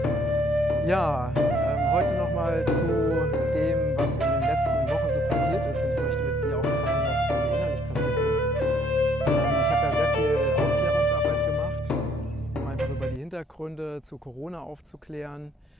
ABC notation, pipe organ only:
X:1
M:6/8
L:1/8
Q:3/8=91
K:Ddor
V:1 name="Pipe organ" clef=bass
[D,,A,,]6 | [D,,A,,]6- | [D,,A,,]6- | [D,,A,,]6- |
[D,,A,,]6 | [D,,A,,]6- | [D,,A,,]6- | [D,,A,,]6- |
[D,,A,,]6 | [D,,A,,]6 |]